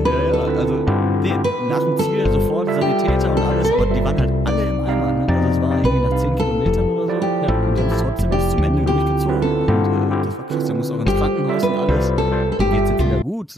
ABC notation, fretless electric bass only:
X:1
M:4/4
L:1/16
Q:"Swing 16ths" 1/4=109
K:Ddor
V:1 name="Fretless electric bass" clef=bass
D,,4- D,, z G,,4 z6 | G,,, z4 z C,,4 z G,,,2 z C,,2- | C,,4- C,, z F,,4 C,,4- C,, z | F,,, z4 z A,,,4 z F,,,2 z D,,2- |
D,,4- D,, z G,,4 z6 | G,,, z4 z C,,4 z G,,,2 z C,,2 |]